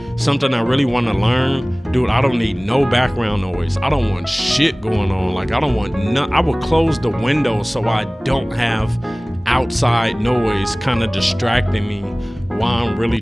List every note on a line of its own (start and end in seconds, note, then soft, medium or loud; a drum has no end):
0.00 0.39 A#4 medium
0.07 0.25 A#1 medium
0.20 0.41 F3 medium
0.20 0.41 A#3 medium
0.20 0.41 D#4 medium
0.20 0.42 G#4 medium
0.42 0.66 C#5 loud
0.57 0.85 F3 medium
0.57 0.85 A#3 medium
0.57 0.85 D#4 medium
0.57 0.85 F4 medium
0.66 0.76 G#1 medium
0.66 0.90 C5 medium
0.90 0.99 A#1 medium
1.02 1.25 F3 medium
1.02 1.25 A#3 medium
1.02 1.25 D#4 medium
1.02 1.25 F4 medium
1.02 muted upright bass stroke soft
1.13 1.23 A#2 medium
1.25 1.44 F2 medium
1.39 1.68 F3 medium
1.39 1.68 A#3 medium
1.39 1.68 D#4 medium
1.39 1.68 F4 loud
1.62 1.71 F2 medium
1.74 muted upright bass stroke soft
1.85 1.95 D#2 medium
1.85 2.08 F3 medium
1.85 2.08 A#3 medium
1.85 2.08 D#4 medium
1.85 2.08 G#4 medium
2.08 2.18 A#2 loud
2.22 2.51 F3 medium
2.22 2.51 A#3 medium
2.22 2.51 D#4 medium
2.22 2.51 F4 medium
2.32 muted upright bass stroke soft
2.44 2.53 G#2 medium
2.56 2.82 F2 medium
2.70 2.82 F3 medium
2.70 2.82 A#3 medium
2.70 2.82 D#4 medium
2.70 2.82 G#4 medium
2.80 2.99 F#1 medium
2.80 3.40 F#3 medium
2.80 3.40 B3 medium
2.80 3.40 E4 medium
2.80 3.40 G#4 loud
3.05 3.15 F#1 loud
3.05 3.74 B4 medium
3.18 muted upright bass stroke soft
3.29 3.39 F#1 medium
3.53 3.71 F#1 medium
3.53 3.83 F#3 medium
3.53 3.83 B3 medium
3.53 3.83 E4 medium
3.53 3.83 G#4 medium
3.76 4.21 C#5 medium
3.90 4.08 F#1 medium
4.02 4.23 F#3 medium
4.02 4.23 B3 medium
4.02 4.24 E4 medium
4.02 4.24 G#4 medium
4.24 4.48 E5 loud
4.38 4.67 F#3 medium
4.38 4.67 B3 medium
4.38 4.67 E4 medium
4.38 4.67 F#4 medium
4.48 4.58 E1 medium
4.48 4.65 D#5 loud
4.71 4.82 F#1 medium
4.84 5.08 F#3 medium
4.84 5.08 B3 medium
4.84 5.08 E4 medium
4.84 5.08 F#4 medium
4.84 muted upright bass stroke soft
4.95 5.05 F#2 loud
5.07 5.26 C#2 medium
5.19 5.50 F#3 medium
5.19 5.88 A3 medium
5.19 5.50 B3 medium
5.19 5.67 E4 medium
5.19 5.88 F#4 medium
5.19 5.68 A4 medium
5.43 5.53 C#2 medium
5.56 muted upright bass stroke soft
5.68 5.78 B1 loud
5.68 5.90 F#3 medium
5.68 5.91 B3 medium
5.68 5.91 E4 medium
5.68 5.91 A4 medium
5.92 6.01 F#2 loud
5.92 6.38 C#4 medium
5.92 6.38 G#4 medium
5.92 6.38 A4 medium
5.92 6.38 C#5 medium
6.06 6.34 F#3 medium
6.06 6.34 B3 medium
6.06 6.34 E4 medium
6.06 6.34 F#4 medium
6.16 muted upright bass stroke soft
6.28 6.37 D#2 medium
6.39 6.64 C#2 medium
6.43 6.52 B3 medium
6.43 6.52 F#4 medium
6.43 6.86 G#4 medium
6.43 6.86 B4 medium
6.53 6.75 F#3 medium
6.53 6.75 B3 medium
6.53 6.75 E4 medium
6.53 6.75 F#4 medium
6.62 6.81 F#1 medium
6.86 6.97 A#1 loud
6.86 7.17 F3 medium
6.86 7.17 A#3 medium
6.86 7.17 D#4 medium
6.86 7.13 G#4 medium
7.00 muted upright bass stroke soft
7.11 7.21 A#1 medium
7.11 7.81 C#4 medium
7.11 7.35 G#4 medium
7.11 7.81 A#4 medium
7.11 7.80 C#5 medium
7.35 7.53 A#1 medium
7.35 7.65 F3 medium
7.35 7.65 A#3 medium
7.35 7.65 D#4 medium
7.35 7.65 G#4 medium
7.71 7.90 A#1 medium
7.83 8.05 F3 medium
7.83 8.05 A#3 medium
7.83 8.05 D#4 medium
7.83 8.05 A#4 medium
7.83 8.29 C5 medium
7.83 8.29 D#5 medium
8.20 8.49 F3 medium
8.20 8.49 A#3 medium
8.20 8.49 D#4 medium
8.20 8.49 F4 medium
8.30 8.40 G#1 medium
8.36 8.78 C#4 medium
8.36 8.68 G#4 medium
8.36 8.78 A#4 medium
8.36 8.78 C#5 medium
8.56 8.65 A#1 medium
8.68 8.90 F3 medium
8.68 8.90 A#3 medium
8.68 8.90 D#4 medium
8.68 8.90 G#4 medium
8.68 muted upright bass stroke soft
8.79 8.89 A#2 loud
8.91 9.10 F2 medium
9.03 9.32 F3 medium
9.03 9.33 A#3 medium
9.03 9.33 D#4 medium
9.03 9.33 G#4 loud
9.27 9.36 F2 medium
9.40 muted upright bass stroke soft
9.49 9.60 D#2 medium
9.49 9.72 F3 medium
9.49 9.72 A#3 medium
9.49 9.72 D#4 medium
9.49 9.73 F4 medium
9.75 9.84 A#2 loud
9.88 10.16 F3 medium
9.88 10.16 A#3 medium
9.88 10.16 D#4 medium
9.88 10.17 G#4 medium
9.98 10.11 A#4 loud
9.98 muted upright bass stroke soft
10.11 10.20 G#2 medium
10.11 10.24 G4 medium
10.22 10.47 G#1 medium
10.27 10.34 G#4 loud
10.34 10.46 F3 medium
10.34 10.46 A#3 medium
10.34 10.46 D#4 medium
10.34 10.46 G#4 medium
10.38 10.48 F#4 medium
10.46 10.64 F#1 medium
10.46 11.04 F#3 medium
10.46 11.04 B3 medium
10.46 11.05 E4 medium
10.46 10.62 G#4 medium
10.46 10.61 A#4 medium
10.63 10.72 G#4 medium
10.70 10.79 F#1 loud
10.82 10.95 B4 medium
10.82 muted upright bass stroke soft
10.93 11.03 F#1 medium
10.93 11.08 C#5 loud
11.07 11.18 D5 medium
11.17 11.36 F#1 medium
11.17 11.48 F#3 medium
11.17 11.48 B3 medium
11.17 11.48 E4 medium
11.17 11.48 B4 medium
11.17 11.30 D#5 medium
11.31 11.42 E5 medium
11.42 11.54 F#5 loud
11.54 11.72 F#1 loud
11.54 11.66 D#5 medium
11.66 11.88 F#3 medium
11.66 11.88 B3 medium
11.66 11.89 E4 medium
11.66 11.89 G#4 medium
11.66 12.10 E5 medium
12.02 12.31 F#3 medium
12.02 12.32 B3 medium
12.02 12.32 E4 medium
12.02 12.32 B4 medium
12.12 12.22 E1 medium
12.36 12.46 F#1 medium
12.49 12.72 F#3 medium
12.49 12.72 B3 medium
12.49 12.72 E4 medium
12.49 12.72 G#4 loud
12.49 muted upright bass stroke soft
12.60 12.70 F#2 loud
12.74 12.92 C#2 medium
12.86 13.15 F#3 medium
12.86 13.15 B3 medium
12.86 13.15 E4 medium
12.86 13.15 G#4 loud
13.08 13.17 C#2 medium
13.08 13.17 B4 medium